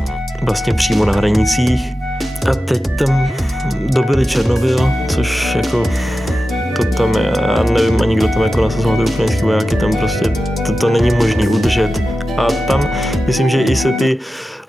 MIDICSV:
0, 0, Header, 1, 7, 480
1, 0, Start_track
1, 0, Key_signature, 2, "minor"
1, 0, Tempo, 428571
1, 1510, Time_signature, 4, 2, 24, 8
1, 15761, End_track
2, 0, Start_track
2, 0, Title_t, "Flute"
2, 0, Program_c, 0, 73
2, 71, Note_on_c, 0, 78, 89
2, 285, Note_off_c, 0, 78, 0
2, 310, Note_on_c, 0, 76, 82
2, 525, Note_off_c, 0, 76, 0
2, 550, Note_on_c, 0, 78, 89
2, 764, Note_off_c, 0, 78, 0
2, 790, Note_on_c, 0, 78, 77
2, 1241, Note_off_c, 0, 78, 0
2, 1269, Note_on_c, 0, 76, 81
2, 1484, Note_off_c, 0, 76, 0
2, 1509, Note_on_c, 0, 78, 106
2, 1848, Note_off_c, 0, 78, 0
2, 1870, Note_on_c, 0, 76, 75
2, 1977, Note_off_c, 0, 76, 0
2, 2229, Note_on_c, 0, 78, 82
2, 2444, Note_off_c, 0, 78, 0
2, 2469, Note_on_c, 0, 76, 77
2, 3146, Note_off_c, 0, 76, 0
2, 3189, Note_on_c, 0, 74, 85
2, 3404, Note_off_c, 0, 74, 0
2, 3430, Note_on_c, 0, 78, 113
2, 3645, Note_off_c, 0, 78, 0
2, 3670, Note_on_c, 0, 76, 82
2, 3885, Note_off_c, 0, 76, 0
2, 3912, Note_on_c, 0, 78, 78
2, 4126, Note_off_c, 0, 78, 0
2, 4151, Note_on_c, 0, 76, 73
2, 4365, Note_off_c, 0, 76, 0
2, 4390, Note_on_c, 0, 78, 92
2, 4605, Note_off_c, 0, 78, 0
2, 4630, Note_on_c, 0, 73, 83
2, 5307, Note_off_c, 0, 73, 0
2, 5351, Note_on_c, 0, 78, 111
2, 5689, Note_off_c, 0, 78, 0
2, 5709, Note_on_c, 0, 76, 77
2, 5817, Note_off_c, 0, 76, 0
2, 6069, Note_on_c, 0, 78, 88
2, 6284, Note_off_c, 0, 78, 0
2, 6310, Note_on_c, 0, 76, 90
2, 6987, Note_off_c, 0, 76, 0
2, 7030, Note_on_c, 0, 74, 89
2, 7245, Note_off_c, 0, 74, 0
2, 7270, Note_on_c, 0, 78, 108
2, 7485, Note_off_c, 0, 78, 0
2, 7511, Note_on_c, 0, 74, 89
2, 7725, Note_off_c, 0, 74, 0
2, 7750, Note_on_c, 0, 78, 93
2, 7965, Note_off_c, 0, 78, 0
2, 7990, Note_on_c, 0, 76, 84
2, 8205, Note_off_c, 0, 76, 0
2, 8230, Note_on_c, 0, 78, 97
2, 8445, Note_off_c, 0, 78, 0
2, 8471, Note_on_c, 0, 78, 83
2, 8922, Note_off_c, 0, 78, 0
2, 8951, Note_on_c, 0, 76, 83
2, 9165, Note_off_c, 0, 76, 0
2, 9191, Note_on_c, 0, 78, 116
2, 9529, Note_off_c, 0, 78, 0
2, 9551, Note_on_c, 0, 76, 88
2, 9658, Note_off_c, 0, 76, 0
2, 9911, Note_on_c, 0, 78, 84
2, 10125, Note_off_c, 0, 78, 0
2, 10150, Note_on_c, 0, 76, 77
2, 10827, Note_off_c, 0, 76, 0
2, 10870, Note_on_c, 0, 74, 87
2, 11085, Note_off_c, 0, 74, 0
2, 11110, Note_on_c, 0, 78, 116
2, 11324, Note_off_c, 0, 78, 0
2, 11350, Note_on_c, 0, 76, 87
2, 11565, Note_off_c, 0, 76, 0
2, 11590, Note_on_c, 0, 79, 86
2, 11805, Note_off_c, 0, 79, 0
2, 11830, Note_on_c, 0, 78, 81
2, 12045, Note_off_c, 0, 78, 0
2, 12071, Note_on_c, 0, 79, 87
2, 12285, Note_off_c, 0, 79, 0
2, 12310, Note_on_c, 0, 74, 96
2, 12987, Note_off_c, 0, 74, 0
2, 13030, Note_on_c, 0, 78, 112
2, 13368, Note_off_c, 0, 78, 0
2, 13391, Note_on_c, 0, 76, 83
2, 13498, Note_off_c, 0, 76, 0
2, 13750, Note_on_c, 0, 79, 84
2, 13965, Note_off_c, 0, 79, 0
2, 13990, Note_on_c, 0, 78, 99
2, 14667, Note_off_c, 0, 78, 0
2, 14710, Note_on_c, 0, 76, 87
2, 14925, Note_off_c, 0, 76, 0
2, 14950, Note_on_c, 0, 79, 115
2, 15165, Note_off_c, 0, 79, 0
2, 15189, Note_on_c, 0, 76, 90
2, 15404, Note_off_c, 0, 76, 0
2, 15429, Note_on_c, 0, 78, 94
2, 15644, Note_off_c, 0, 78, 0
2, 15671, Note_on_c, 0, 76, 84
2, 15761, Note_off_c, 0, 76, 0
2, 15761, End_track
3, 0, Start_track
3, 0, Title_t, "Pan flute"
3, 0, Program_c, 1, 75
3, 5349, Note_on_c, 1, 76, 116
3, 6026, Note_off_c, 1, 76, 0
3, 6070, Note_on_c, 1, 74, 81
3, 6985, Note_off_c, 1, 74, 0
3, 7031, Note_on_c, 1, 73, 82
3, 7259, Note_off_c, 1, 73, 0
3, 7269, Note_on_c, 1, 71, 110
3, 7721, Note_off_c, 1, 71, 0
3, 7751, Note_on_c, 1, 70, 102
3, 7978, Note_off_c, 1, 70, 0
3, 7989, Note_on_c, 1, 71, 94
3, 8441, Note_off_c, 1, 71, 0
3, 8469, Note_on_c, 1, 73, 85
3, 8697, Note_off_c, 1, 73, 0
3, 9189, Note_on_c, 1, 76, 116
3, 9866, Note_off_c, 1, 76, 0
3, 9910, Note_on_c, 1, 74, 84
3, 10825, Note_off_c, 1, 74, 0
3, 10869, Note_on_c, 1, 73, 80
3, 11098, Note_off_c, 1, 73, 0
3, 11111, Note_on_c, 1, 71, 114
3, 11562, Note_off_c, 1, 71, 0
3, 11591, Note_on_c, 1, 70, 85
3, 11819, Note_off_c, 1, 70, 0
3, 11832, Note_on_c, 1, 71, 93
3, 12282, Note_off_c, 1, 71, 0
3, 12310, Note_on_c, 1, 74, 74
3, 12538, Note_off_c, 1, 74, 0
3, 13030, Note_on_c, 1, 76, 114
3, 13707, Note_off_c, 1, 76, 0
3, 13749, Note_on_c, 1, 74, 86
3, 14665, Note_off_c, 1, 74, 0
3, 14710, Note_on_c, 1, 73, 75
3, 14938, Note_off_c, 1, 73, 0
3, 15761, End_track
4, 0, Start_track
4, 0, Title_t, "Ambient pad"
4, 0, Program_c, 2, 92
4, 13030, Note_on_c, 2, 59, 75
4, 13030, Note_on_c, 2, 64, 78
4, 13030, Note_on_c, 2, 71, 92
4, 13031, Note_on_c, 2, 55, 86
4, 15761, Note_off_c, 2, 55, 0
4, 15761, Note_off_c, 2, 59, 0
4, 15761, Note_off_c, 2, 64, 0
4, 15761, Note_off_c, 2, 71, 0
4, 15761, End_track
5, 0, Start_track
5, 0, Title_t, "Grand piano"
5, 0, Program_c, 3, 0
5, 5350, Note_on_c, 3, 47, 89
5, 5589, Control_c, 3, 64, 127
5, 5593, Note_on_c, 3, 50, 95
5, 5820, Note_on_c, 3, 54, 92
5, 6066, Note_on_c, 3, 59, 93
5, 6529, Note_off_c, 3, 47, 0
5, 6545, Note_on_c, 3, 47, 80
5, 6773, Note_off_c, 3, 50, 0
5, 6790, Note_on_c, 3, 50, 85
5, 7013, Note_off_c, 3, 54, 0
5, 7029, Note_on_c, 3, 54, 87
5, 7251, Note_off_c, 3, 47, 0
5, 7268, Note_off_c, 3, 59, 0
5, 7268, Note_on_c, 3, 47, 96
5, 7488, Note_off_c, 3, 50, 0
5, 7505, Note_on_c, 3, 50, 87
5, 7725, Note_off_c, 3, 54, 0
5, 7742, Note_on_c, 3, 54, 87
5, 7994, Note_on_c, 3, 59, 93
5, 8445, Note_off_c, 3, 47, 0
5, 8462, Note_on_c, 3, 47, 79
5, 8696, Note_off_c, 3, 50, 0
5, 8713, Note_on_c, 3, 50, 87
5, 8932, Note_off_c, 3, 54, 0
5, 8949, Note_on_c, 3, 54, 84
5, 9186, Note_off_c, 3, 47, 0
5, 9188, Note_on_c, 3, 43, 102
5, 9190, Note_off_c, 3, 54, 0
5, 9192, Note_off_c, 3, 50, 0
5, 9192, Note_off_c, 3, 59, 0
5, 9201, Control_c, 3, 64, 0
5, 9396, Control_c, 3, 64, 127
5, 9428, Note_on_c, 3, 50, 85
5, 9675, Note_on_c, 3, 55, 92
5, 9914, Note_on_c, 3, 59, 91
5, 10370, Note_off_c, 3, 43, 0
5, 10386, Note_on_c, 3, 43, 80
5, 10613, Note_off_c, 3, 50, 0
5, 10630, Note_on_c, 3, 50, 90
5, 10854, Note_off_c, 3, 55, 0
5, 10871, Note_on_c, 3, 55, 84
5, 11100, Note_off_c, 3, 43, 0
5, 11112, Note_off_c, 3, 59, 0
5, 11116, Note_on_c, 3, 43, 100
5, 11331, Note_off_c, 3, 50, 0
5, 11347, Note_on_c, 3, 50, 77
5, 11576, Note_off_c, 3, 55, 0
5, 11593, Note_on_c, 3, 55, 85
5, 11832, Note_on_c, 3, 59, 93
5, 12292, Note_off_c, 3, 43, 0
5, 12309, Note_on_c, 3, 43, 84
5, 12535, Note_off_c, 3, 50, 0
5, 12552, Note_on_c, 3, 50, 88
5, 12778, Note_off_c, 3, 55, 0
5, 12795, Note_on_c, 3, 55, 82
5, 13029, Note_on_c, 3, 52, 97
5, 13030, Note_off_c, 3, 43, 0
5, 13031, Note_off_c, 3, 50, 0
5, 13031, Note_off_c, 3, 59, 0
5, 13032, Note_off_c, 3, 55, 0
5, 13046, Control_c, 3, 64, 0
5, 13235, Control_c, 3, 64, 127
5, 13262, Note_on_c, 3, 55, 82
5, 13507, Note_on_c, 3, 59, 93
5, 13749, Note_on_c, 3, 64, 85
5, 14216, Note_off_c, 3, 52, 0
5, 14233, Note_on_c, 3, 52, 82
5, 14455, Note_off_c, 3, 55, 0
5, 14472, Note_on_c, 3, 55, 88
5, 14684, Note_off_c, 3, 59, 0
5, 14701, Note_on_c, 3, 59, 88
5, 14935, Note_off_c, 3, 52, 0
5, 14950, Note_off_c, 3, 64, 0
5, 14952, Note_on_c, 3, 52, 93
5, 15170, Note_off_c, 3, 55, 0
5, 15187, Note_on_c, 3, 55, 85
5, 15410, Note_off_c, 3, 59, 0
5, 15427, Note_on_c, 3, 59, 90
5, 15672, Note_on_c, 3, 64, 96
5, 15761, Note_off_c, 3, 52, 0
5, 15761, Note_off_c, 3, 55, 0
5, 15761, Note_off_c, 3, 59, 0
5, 15761, Note_off_c, 3, 64, 0
5, 15761, End_track
6, 0, Start_track
6, 0, Title_t, "808-style bass"
6, 0, Program_c, 4, 38
6, 0, Note_on_c, 4, 28, 99
6, 756, Note_off_c, 4, 28, 0
6, 789, Note_on_c, 4, 28, 109
6, 1030, Note_on_c, 4, 35, 92
6, 1047, Note_off_c, 4, 28, 0
6, 1144, Note_off_c, 4, 35, 0
6, 1149, Note_on_c, 4, 28, 108
6, 1390, Note_on_c, 4, 35, 102
6, 1407, Note_off_c, 4, 28, 0
6, 1504, Note_off_c, 4, 35, 0
6, 1510, Note_on_c, 4, 30, 108
6, 1751, Note_on_c, 4, 42, 103
6, 1768, Note_off_c, 4, 30, 0
6, 1864, Note_off_c, 4, 42, 0
6, 1870, Note_on_c, 4, 30, 105
6, 2677, Note_off_c, 4, 30, 0
6, 2710, Note_on_c, 4, 42, 105
6, 3171, Note_off_c, 4, 42, 0
6, 3189, Note_on_c, 4, 30, 106
6, 3669, Note_on_c, 4, 49, 105
6, 3686, Note_off_c, 4, 30, 0
6, 3783, Note_off_c, 4, 49, 0
6, 3790, Note_on_c, 4, 30, 106
6, 4389, Note_on_c, 4, 49, 100
6, 4406, Note_off_c, 4, 30, 0
6, 4618, Note_off_c, 4, 49, 0
6, 4630, Note_on_c, 4, 30, 108
6, 4975, Note_off_c, 4, 30, 0
6, 4989, Note_on_c, 4, 42, 105
6, 5335, Note_off_c, 4, 42, 0
6, 5350, Note_on_c, 4, 35, 113
6, 5696, Note_off_c, 4, 35, 0
6, 5711, Note_on_c, 4, 35, 102
6, 6517, Note_off_c, 4, 35, 0
6, 6550, Note_on_c, 4, 35, 104
6, 7011, Note_off_c, 4, 35, 0
6, 7029, Note_on_c, 4, 35, 105
6, 7390, Note_on_c, 4, 42, 100
6, 7407, Note_off_c, 4, 35, 0
6, 7618, Note_off_c, 4, 42, 0
6, 7631, Note_on_c, 4, 35, 101
6, 8437, Note_off_c, 4, 35, 0
6, 8470, Note_on_c, 4, 35, 109
6, 8710, Note_on_c, 4, 42, 99
6, 8726, Note_off_c, 4, 35, 0
6, 8824, Note_off_c, 4, 42, 0
6, 8829, Note_on_c, 4, 35, 111
6, 9069, Note_on_c, 4, 42, 100
6, 9086, Note_off_c, 4, 35, 0
6, 9184, Note_off_c, 4, 42, 0
6, 9190, Note_on_c, 4, 31, 109
6, 9429, Note_on_c, 4, 43, 100
6, 9446, Note_off_c, 4, 31, 0
6, 9544, Note_off_c, 4, 43, 0
6, 9551, Note_on_c, 4, 31, 107
6, 10357, Note_off_c, 4, 31, 0
6, 10390, Note_on_c, 4, 43, 108
6, 10851, Note_off_c, 4, 43, 0
6, 10869, Note_on_c, 4, 31, 108
6, 11351, Note_on_c, 4, 50, 102
6, 11367, Note_off_c, 4, 31, 0
6, 11464, Note_off_c, 4, 50, 0
6, 11471, Note_on_c, 4, 31, 109
6, 12070, Note_on_c, 4, 50, 102
6, 12087, Note_off_c, 4, 31, 0
6, 12298, Note_off_c, 4, 50, 0
6, 12310, Note_on_c, 4, 31, 106
6, 12655, Note_off_c, 4, 31, 0
6, 12669, Note_on_c, 4, 43, 106
6, 13015, Note_off_c, 4, 43, 0
6, 13031, Note_on_c, 4, 28, 116
6, 13376, Note_off_c, 4, 28, 0
6, 13391, Note_on_c, 4, 28, 101
6, 14197, Note_off_c, 4, 28, 0
6, 14230, Note_on_c, 4, 28, 102
6, 14691, Note_off_c, 4, 28, 0
6, 14709, Note_on_c, 4, 28, 103
6, 14940, Note_off_c, 4, 28, 0
6, 15761, End_track
7, 0, Start_track
7, 0, Title_t, "Drums"
7, 71, Note_on_c, 9, 42, 69
7, 183, Note_off_c, 9, 42, 0
7, 312, Note_on_c, 9, 42, 85
7, 424, Note_off_c, 9, 42, 0
7, 551, Note_on_c, 9, 42, 70
7, 663, Note_off_c, 9, 42, 0
7, 789, Note_on_c, 9, 36, 95
7, 901, Note_off_c, 9, 36, 0
7, 911, Note_on_c, 9, 42, 70
7, 1023, Note_off_c, 9, 42, 0
7, 1028, Note_on_c, 9, 38, 120
7, 1140, Note_off_c, 9, 38, 0
7, 1149, Note_on_c, 9, 36, 86
7, 1261, Note_off_c, 9, 36, 0
7, 1265, Note_on_c, 9, 42, 83
7, 1270, Note_on_c, 9, 37, 96
7, 1377, Note_off_c, 9, 42, 0
7, 1382, Note_off_c, 9, 37, 0
7, 1509, Note_on_c, 9, 42, 74
7, 1510, Note_on_c, 9, 36, 109
7, 1621, Note_off_c, 9, 42, 0
7, 1622, Note_off_c, 9, 36, 0
7, 1870, Note_on_c, 9, 36, 91
7, 1870, Note_on_c, 9, 42, 82
7, 1982, Note_off_c, 9, 36, 0
7, 1982, Note_off_c, 9, 42, 0
7, 2469, Note_on_c, 9, 38, 109
7, 2471, Note_on_c, 9, 42, 73
7, 2581, Note_off_c, 9, 38, 0
7, 2583, Note_off_c, 9, 42, 0
7, 2707, Note_on_c, 9, 42, 89
7, 2710, Note_on_c, 9, 36, 101
7, 2819, Note_off_c, 9, 42, 0
7, 2822, Note_off_c, 9, 36, 0
7, 2831, Note_on_c, 9, 42, 69
7, 2943, Note_off_c, 9, 42, 0
7, 3073, Note_on_c, 9, 42, 74
7, 3185, Note_off_c, 9, 42, 0
7, 3186, Note_on_c, 9, 42, 77
7, 3189, Note_on_c, 9, 36, 88
7, 3298, Note_off_c, 9, 42, 0
7, 3301, Note_off_c, 9, 36, 0
7, 3429, Note_on_c, 9, 42, 77
7, 3541, Note_off_c, 9, 42, 0
7, 3790, Note_on_c, 9, 42, 79
7, 3791, Note_on_c, 9, 36, 90
7, 3902, Note_off_c, 9, 42, 0
7, 3903, Note_off_c, 9, 36, 0
7, 3910, Note_on_c, 9, 42, 69
7, 4022, Note_off_c, 9, 42, 0
7, 4030, Note_on_c, 9, 42, 41
7, 4142, Note_off_c, 9, 42, 0
7, 4152, Note_on_c, 9, 42, 82
7, 4264, Note_off_c, 9, 42, 0
7, 4392, Note_on_c, 9, 42, 71
7, 4504, Note_off_c, 9, 42, 0
7, 4510, Note_on_c, 9, 37, 62
7, 4622, Note_off_c, 9, 37, 0
7, 4630, Note_on_c, 9, 36, 96
7, 4742, Note_off_c, 9, 36, 0
7, 4751, Note_on_c, 9, 42, 69
7, 4863, Note_off_c, 9, 42, 0
7, 4869, Note_on_c, 9, 38, 121
7, 4981, Note_off_c, 9, 38, 0
7, 4989, Note_on_c, 9, 36, 86
7, 5101, Note_off_c, 9, 36, 0
7, 5105, Note_on_c, 9, 46, 60
7, 5110, Note_on_c, 9, 37, 91
7, 5217, Note_off_c, 9, 46, 0
7, 5222, Note_off_c, 9, 37, 0
7, 5230, Note_on_c, 9, 38, 66
7, 5342, Note_off_c, 9, 38, 0
7, 5350, Note_on_c, 9, 36, 108
7, 5350, Note_on_c, 9, 42, 80
7, 5462, Note_off_c, 9, 36, 0
7, 5462, Note_off_c, 9, 42, 0
7, 5710, Note_on_c, 9, 42, 81
7, 5711, Note_on_c, 9, 36, 94
7, 5822, Note_off_c, 9, 42, 0
7, 5823, Note_off_c, 9, 36, 0
7, 6309, Note_on_c, 9, 38, 114
7, 6312, Note_on_c, 9, 42, 75
7, 6421, Note_off_c, 9, 38, 0
7, 6424, Note_off_c, 9, 42, 0
7, 6547, Note_on_c, 9, 42, 90
7, 6550, Note_on_c, 9, 36, 102
7, 6659, Note_off_c, 9, 42, 0
7, 6662, Note_off_c, 9, 36, 0
7, 6671, Note_on_c, 9, 42, 70
7, 6783, Note_off_c, 9, 42, 0
7, 6913, Note_on_c, 9, 42, 77
7, 7025, Note_off_c, 9, 42, 0
7, 7025, Note_on_c, 9, 42, 79
7, 7029, Note_on_c, 9, 36, 91
7, 7137, Note_off_c, 9, 42, 0
7, 7141, Note_off_c, 9, 36, 0
7, 7270, Note_on_c, 9, 42, 77
7, 7382, Note_off_c, 9, 42, 0
7, 7631, Note_on_c, 9, 36, 94
7, 7631, Note_on_c, 9, 42, 80
7, 7743, Note_off_c, 9, 36, 0
7, 7743, Note_off_c, 9, 42, 0
7, 7752, Note_on_c, 9, 42, 71
7, 7864, Note_off_c, 9, 42, 0
7, 7992, Note_on_c, 9, 42, 84
7, 8104, Note_off_c, 9, 42, 0
7, 8232, Note_on_c, 9, 42, 73
7, 8344, Note_off_c, 9, 42, 0
7, 8470, Note_on_c, 9, 36, 97
7, 8582, Note_off_c, 9, 36, 0
7, 8592, Note_on_c, 9, 42, 70
7, 8704, Note_off_c, 9, 42, 0
7, 8709, Note_on_c, 9, 38, 125
7, 8821, Note_off_c, 9, 38, 0
7, 8829, Note_on_c, 9, 36, 88
7, 8941, Note_off_c, 9, 36, 0
7, 8945, Note_on_c, 9, 42, 84
7, 8950, Note_on_c, 9, 37, 96
7, 9057, Note_off_c, 9, 42, 0
7, 9062, Note_off_c, 9, 37, 0
7, 9189, Note_on_c, 9, 42, 82
7, 9190, Note_on_c, 9, 36, 110
7, 9301, Note_off_c, 9, 42, 0
7, 9302, Note_off_c, 9, 36, 0
7, 9550, Note_on_c, 9, 42, 80
7, 9551, Note_on_c, 9, 36, 93
7, 9662, Note_off_c, 9, 42, 0
7, 9663, Note_off_c, 9, 36, 0
7, 10150, Note_on_c, 9, 38, 120
7, 10152, Note_on_c, 9, 42, 72
7, 10262, Note_off_c, 9, 38, 0
7, 10264, Note_off_c, 9, 42, 0
7, 10388, Note_on_c, 9, 42, 91
7, 10390, Note_on_c, 9, 36, 103
7, 10500, Note_off_c, 9, 42, 0
7, 10502, Note_off_c, 9, 36, 0
7, 10511, Note_on_c, 9, 42, 70
7, 10623, Note_off_c, 9, 42, 0
7, 10753, Note_on_c, 9, 42, 77
7, 10865, Note_off_c, 9, 42, 0
7, 10866, Note_on_c, 9, 42, 79
7, 10869, Note_on_c, 9, 36, 93
7, 10978, Note_off_c, 9, 42, 0
7, 10981, Note_off_c, 9, 36, 0
7, 11110, Note_on_c, 9, 42, 80
7, 11222, Note_off_c, 9, 42, 0
7, 11471, Note_on_c, 9, 36, 95
7, 11471, Note_on_c, 9, 42, 84
7, 11583, Note_off_c, 9, 36, 0
7, 11583, Note_off_c, 9, 42, 0
7, 11590, Note_on_c, 9, 42, 73
7, 11702, Note_off_c, 9, 42, 0
7, 11710, Note_on_c, 9, 42, 42
7, 11822, Note_off_c, 9, 42, 0
7, 11832, Note_on_c, 9, 42, 85
7, 11944, Note_off_c, 9, 42, 0
7, 12071, Note_on_c, 9, 42, 74
7, 12183, Note_off_c, 9, 42, 0
7, 12189, Note_on_c, 9, 37, 64
7, 12301, Note_off_c, 9, 37, 0
7, 12310, Note_on_c, 9, 36, 100
7, 12422, Note_off_c, 9, 36, 0
7, 12431, Note_on_c, 9, 42, 70
7, 12543, Note_off_c, 9, 42, 0
7, 12549, Note_on_c, 9, 38, 127
7, 12661, Note_off_c, 9, 38, 0
7, 12669, Note_on_c, 9, 36, 85
7, 12781, Note_off_c, 9, 36, 0
7, 12786, Note_on_c, 9, 46, 62
7, 12790, Note_on_c, 9, 37, 99
7, 12898, Note_off_c, 9, 46, 0
7, 12902, Note_off_c, 9, 37, 0
7, 12910, Note_on_c, 9, 38, 67
7, 13022, Note_off_c, 9, 38, 0
7, 13030, Note_on_c, 9, 36, 111
7, 13030, Note_on_c, 9, 42, 81
7, 13142, Note_off_c, 9, 36, 0
7, 13142, Note_off_c, 9, 42, 0
7, 13391, Note_on_c, 9, 36, 90
7, 13391, Note_on_c, 9, 42, 82
7, 13503, Note_off_c, 9, 36, 0
7, 13503, Note_off_c, 9, 42, 0
7, 13990, Note_on_c, 9, 38, 117
7, 13992, Note_on_c, 9, 42, 77
7, 14102, Note_off_c, 9, 38, 0
7, 14104, Note_off_c, 9, 42, 0
7, 14228, Note_on_c, 9, 42, 93
7, 14230, Note_on_c, 9, 36, 100
7, 14340, Note_off_c, 9, 42, 0
7, 14342, Note_off_c, 9, 36, 0
7, 14352, Note_on_c, 9, 42, 70
7, 14464, Note_off_c, 9, 42, 0
7, 14593, Note_on_c, 9, 42, 80
7, 14705, Note_off_c, 9, 42, 0
7, 14706, Note_on_c, 9, 42, 81
7, 14709, Note_on_c, 9, 36, 92
7, 14818, Note_off_c, 9, 42, 0
7, 14821, Note_off_c, 9, 36, 0
7, 14950, Note_on_c, 9, 42, 81
7, 15062, Note_off_c, 9, 42, 0
7, 15311, Note_on_c, 9, 36, 93
7, 15311, Note_on_c, 9, 42, 83
7, 15423, Note_off_c, 9, 36, 0
7, 15423, Note_off_c, 9, 42, 0
7, 15433, Note_on_c, 9, 42, 69
7, 15545, Note_off_c, 9, 42, 0
7, 15673, Note_on_c, 9, 42, 85
7, 15761, Note_off_c, 9, 42, 0
7, 15761, End_track
0, 0, End_of_file